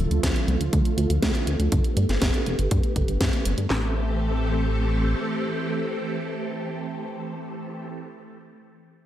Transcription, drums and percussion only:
0.11 closed hi-hat soft
0.23 kick loud
0.23 snare loud
0.23 closed hi-hat medium
0.36 closed hi-hat soft
0.48 closed hi-hat soft
0.61 closed hi-hat soft
0.73 kick loud
0.73 closed hi-hat medium
0.85 closed hi-hat soft
0.98 closed hi-hat medium
1.10 closed hi-hat soft
1.23 kick loud
1.23 snare loud
1.23 closed hi-hat medium
1.35 closed hi-hat soft
1.47 closed hi-hat medium
1.60 closed hi-hat soft
1.72 kick loud
1.72 closed hi-hat medium
1.84 closed hi-hat soft
1.97 closed hi-hat medium
2.09 snare soft
2.09 closed hi-hat soft
2.22 kick loud
2.22 snare loud
2.22 closed hi-hat medium
2.34 closed hi-hat soft
2.46 closed hi-hat soft
2.59 closed hi-hat soft
2.71 kick loud
2.71 closed hi-hat medium
2.83 closed hi-hat soft
2.96 kick medium
2.96 closed hi-hat medium
3.08 closed hi-hat soft
3.21 kick loud
3.21 snare loud
3.21 closed hi-hat medium
3.33 closed hi-hat soft
3.45 closed hi-hat medium
3.58 closed hi-hat soft
3.70 snare loud
3.70 clap medium

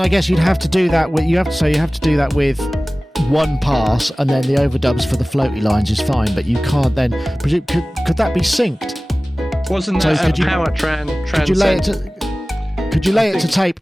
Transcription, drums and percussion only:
0.04 kick loud
0.04 closed hi-hat medium
0.47 kick medium
0.61 cross-stick medium
0.61 closed hi-hat medium
1.17 kick medium
1.17 closed hi-hat medium
1.60 kick loud
1.74 cross-stick loud
1.74 snare loud
1.74 closed hi-hat medium
2.31 kick loud
2.31 closed hi-hat medium
2.73 kick medium
2.87 cross-stick medium
2.87 closed hi-hat medium
3.16 snare loud
3.44 closed hi-hat medium
3.86 kick loud
4.00 cross-stick loud
4.00 snare loud
4.00 closed hi-hat medium
4.43 snare medium
4.57 kick loud
4.57 closed hi-hat medium
5.00 kick medium
5.14 closed hi-hat medium
5.70 closed hi-hat medium
6.13 kick loud
6.27 cross-stick loud
6.27 snare loud
6.27 closed hi-hat medium
6.69 snare medium
6.83 kick loud
6.83 closed hi-hat medium
7.26 kick medium
7.40 cross-stick medium
7.40 closed hi-hat medium
7.68 snare loud
7.96 closed hi-hat medium
8.39 kick loud
8.53 cross-stick medium
8.53 snare loud
8.53 closed hi-hat medium
8.96 snare medium
9.10 kick loud
9.10 closed hi-hat medium
9.52 kick medium
9.66 cross-stick medium
9.66 closed hi-hat medium
10.23 kick loud
10.23 closed hi-hat medium
10.66 kick loud
10.79 cross-stick loud
10.79 snare loud
10.79 closed hi-hat medium
11.36 kick loud
11.36 closed hi-hat medium
11.79 kick medium
11.93 cross-stick medium
11.93 closed hi-hat medium
12.21 snare loud
12.49 closed hi-hat medium
12.92 kick loud
13.06 cross-stick loud
13.06 snare loud
13.06 closed hi-hat medium
13.48 snare medium

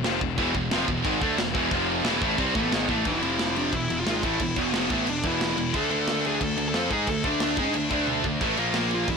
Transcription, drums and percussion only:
0.04 snare loud
0.04 china medium
0.21 kick medium
0.38 kick loud
0.38 china medium
0.55 kick loud
0.71 snare loud
0.71 china medium
0.88 kick medium
1.05 kick loud
1.05 china medium
1.22 kick loud
1.38 snare loud
1.38 china medium
1.55 kick loud
1.71 kick loud
1.71 china medium
2.05 snare loud
2.05 china medium
2.22 kick loud
2.38 kick loud
2.38 china medium
2.55 kick loud
2.72 snare loud
2.72 china medium
2.89 kick medium
3.05 kick loud
3.05 crash medium
3.23 crash medium
3.39 snare loud
3.39 crash medium
3.56 crash medium
3.73 kick medium
3.73 crash medium
3.90 crash medium
4.06 snare loud
4.06 crash medium
4.23 kick loud
4.23 crash medium
4.40 kick loud
4.40 crash medium
4.56 kick loud
4.56 crash medium
4.74 snare loud
4.74 crash medium
4.90 kick loud
4.90 crash medium
5.07 crash medium
5.24 kick loud
5.24 crash medium
5.41 snare loud
5.41 crash medium
5.58 crash medium
5.74 kick loud
5.74 crash medium
5.91 crash medium
6.07 snare loud
6.07 crash medium
6.25 crash medium
6.41 kick medium
6.41 crash medium
6.58 crash medium
6.74 snare loud
6.74 crash medium
6.90 kick loud
6.90 crash medium
7.07 kick loud
7.07 crash medium
7.24 kick loud
7.24 crash medium
7.40 snare loud
7.40 crash medium
7.57 kick loud
7.57 crash medium
7.74 crash medium
7.91 kick loud
7.91 crash medium
8.07 high tom medium
8.24 kick medium
8.41 kick loud
8.41 crash medium
8.57 crash medium
8.74 snare loud
8.74 crash medium
8.91 crash medium
9.08 kick loud
9.08 crash medium

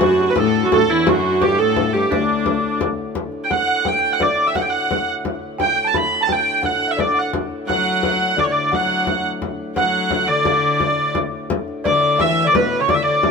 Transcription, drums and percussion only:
0.01 frame drum loud
0.36 frame drum medium
0.72 frame drum loud
0.90 frame drum soft
1.07 frame drum loud
1.42 frame drum medium
1.76 frame drum medium
2.12 frame drum medium
2.46 frame drum medium
2.81 frame drum medium
3.15 frame drum medium
3.32 frame drum soft
3.51 frame drum medium
3.85 frame drum medium
4.20 frame drum medium
4.38 frame drum soft
4.55 frame drum medium
4.91 frame drum medium
5.25 frame drum medium
5.43 frame drum soft
5.60 frame drum medium
5.94 frame drum medium
6.29 frame drum medium
6.63 frame drum medium
6.99 frame drum medium
7.17 frame drum soft
7.33 frame drum medium
7.52 frame drum soft
7.69 frame drum medium
8.03 frame drum medium
8.38 frame drum medium
8.73 frame drum medium
9.07 frame drum medium
9.42 frame drum medium
9.59 frame drum soft
9.76 frame drum medium
10.10 frame drum medium
10.45 frame drum medium
10.80 frame drum medium
11.15 frame drum medium
11.50 frame drum medium
11.68 frame drum soft
11.85 frame drum medium
12.19 frame drum medium
12.55 frame drum medium
12.72 frame drum soft
12.89 frame drum medium
13.23 frame drum medium

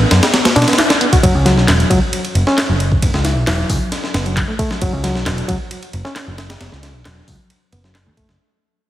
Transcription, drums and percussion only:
0.01 closed hi-hat soft
0.11 snare loud
0.11 closed hi-hat medium
0.11 ride medium
0.23 snare loud
0.23 closed hi-hat soft
0.23 ride medium
0.34 snare loud
0.34 closed hi-hat soft
0.34 ride medium
0.45 snare loud
0.45 closed hi-hat soft
0.45 ride medium
0.56 snare medium
0.56 closed hi-hat medium
0.56 ride medium
0.62 snare medium
0.62 ride medium
0.68 snare medium
0.68 closed hi-hat soft
0.68 ride medium
0.73 snare medium
0.73 ride medium
0.78 snare loud
0.78 clap loud
0.78 closed hi-hat soft
0.78 ride medium
0.90 snare loud
0.90 closed hi-hat soft
0.90 ride medium
1.01 closed hi-hat medium
1.01 ride soft
1.13 kick medium
1.13 closed hi-hat soft
1.13 ride medium
1.23 kick loud
1.23 ride medium
1.46 snare soft
1.46 ride medium
1.58 snare soft
1.68 snare loud
1.68 clap loud
1.68 ride medium
1.80 ride soft
1.91 kick medium
1.91 ride medium
2.13 ride medium
2.25 ride soft
2.35 ride medium
2.47 snare soft
2.58 snare loud
2.58 clap loud
2.58 ride medium
2.80 ride medium
2.92 kick medium
3.02 kick loud
3.02 ride medium
3.14 snare soft
3.25 snare soft
3.25 ride medium
3.47 snare loud
3.47 clap loud
3.47 ride medium
3.70 kick medium
3.70 open hi-hat medium
3.92 snare soft
3.92 ride medium
4.04 snare soft
4.14 snare loud
4.14 ride medium
4.26 ride soft
4.37 kick medium
4.37 clap loud
4.37 ride medium
4.59 kick medium
4.59 ride medium
4.71 snare soft
4.82 kick loud
4.82 ride medium
5.04 snare soft
5.04 ride medium
5.16 snare soft
5.26 snare loud
5.26 clap loud
5.26 ride medium
5.38 ride soft
5.49 kick medium
5.49 ride medium
5.71 ride medium
5.83 ride soft
5.93 ride medium
6.05 snare soft
6.16 snare loud
6.16 clap loud
6.16 ride medium
6.38 snare medium
6.38 ride medium
6.50 snare loud
6.50 ride medium
6.61 snare loud
6.61 ride medium
6.72 snare soft
6.83 snare soft
6.83 ride medium
7.05 snare loud
7.05 clap loud
7.05 ride medium
7.28 kick medium
7.28 open hi-hat medium
7.50 ride medium
7.72 ride medium
7.84 snare soft
7.95 snare loud
7.95 clap loud
7.95 ride medium
8.17 kick medium
8.17 ride medium
8.29 snare soft

